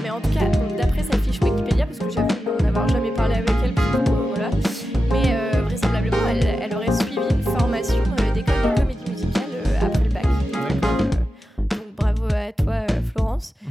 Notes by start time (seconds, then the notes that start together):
Already playing: F3 G#3 D#4 G5
0.11 closed hi-hat
0.24 G#1, open hi-hat, low conga
0.40 G#3 F4 G4 D#5, closed hi-hat, high conga
0.53 kick, closed hi-hat, low conga
0.70 closed hi-hat
0.82 F1, kick, closed hi-hat
0.99 closed hi-hat, high conga
1.12 G#1, snare, clap, closed hi-hat
1.29 closed hi-hat, muted conga, high conga
1.41 G#1 G#3 F4 G4 A#4, kick, open hi-hat
1.58 closed hi-hat
1.71 A#1 G#3 A#3 C#4, kick, closed hi-hat, muted conga, low conga
2.00 G#4 C5, closed hi-hat, high conga
2.17 G#1 A#3 C#4 G#4 D#5, closed hi-hat, high conga
2.30 snare, clap, closed hi-hat, muted conga
2.46 A#3 C#4 G#4 A#4
2.59 A#1, kick, closed hi-hat, low conga
2.75 A#3 C#4 G#4 C5, closed hi-hat, high conga
2.89 kick, closed hi-hat, muted conga, low conga
3.18 G#1 C#4 F4 G#4, closed hi-hat
3.34 closed hi-hat, high conga
3.47 A#1 C#4 F4 G#4, snare, clap, closed hi-hat, muted conga
3.64 muted conga, high conga
3.77 G#1 C#4 F4 G#4, kick, closed hi-hat
3.93 A#3 C4 G#4 C5, closed hi-hat
4.00 C#4
4.06 A#1, kick, closed hi-hat, low conga
4.36 closed hi-hat, high conga
4.52 G#1, closed hi-hat, high conga
4.65 snare, clap, closed hi-hat, muted conga
4.81 muted conga
4.94 A#1, closed hi-hat, low conga
5.10 A#3 C#4 G#4 C5, closed hi-hat, high conga
5.24 kick, closed hi-hat, muted conga, low conga
5.53 G#1 C#4 F4 G#4, kick, closed hi-hat
5.70 closed hi-hat, high conga
5.83 A#1 C#4 F4 G#4, snare, clap, closed hi-hat, muted conga
5.99 muted conga, high conga
6.12 G#1 A#3 C4 D#4 G4 G#4 A#4 C5 G5, closed hi-hat
6.28 closed hi-hat
6.42 kick, closed hi-hat, low conga
6.58 muted conga
6.71 G#4 D#5, closed hi-hat, high conga
6.87 A#1 A#3 G4 G#4 C5, closed hi-hat, high conga
7.00 snare, clap, closed hi-hat
7.17 A#3 G4 G#4 C5, muted conga
7.30 G#1, kick, closed hi-hat, low conga
7.46 A#3 G4 G#4 C5, closed hi-hat, high conga
7.59 kick, closed hi-hat, muted conga, low conga
7.76 muted conga
7.88 A#1 D#4 G4 A#4, closed hi-hat
8.05 closed hi-hat, high conga
8.18 G#1 D#4 G4 A#4, snare, clap, closed hi-hat, muted conga
8.35 muted conga, high conga
8.47 G1 D#4 G4 A#4, kick, closed hi-hat
8.63 A#3 G4 G#4 D#5, closed hi-hat
8.77 F1 F3 D#4 G#4, kick, closed hi-hat, low conga
8.93 closed hi-hat
9.06 closed hi-hat, high conga
9.23 F1, closed hi-hat, high conga
9.35 snare, clap, closed hi-hat
9.52 closed hi-hat, muted conga
9.65 G#1, open hi-hat, low conga
9.81 G#3 F4 G4 D#5, closed hi-hat, high conga
9.94 A#1 G#3 A#3 C#4, kick, closed hi-hat, low conga
10.11 closed hi-hat, muted conga
10.23 C#2 C#4 F4 G#4, kick, closed hi-hat
10.40 closed hi-hat, high conga
10.53 C#4 F4 G#4, snare, closed hi-hat, muted conga
10.69 C#2, snare, closed hi-hat, muted conga, high conga
10.82 A#1 A#3 C#4 F4 G#4 C5, snare, open hi-hat
10.99 G#1, snare, closed hi-hat
11.12 A#1, kick, closed hi-hat
11.42 closed hi-hat
11.58 G#1
11.71 snare, clap, closed hi-hat
12.01 A#1, kick, closed hi-hat
12.16 closed hi-hat
12.30 kick, closed hi-hat
12.59 G#1, kick, closed hi-hat
12.89 A#1, snare, clap, closed hi-hat
13.18 G#1, kick, closed hi-hat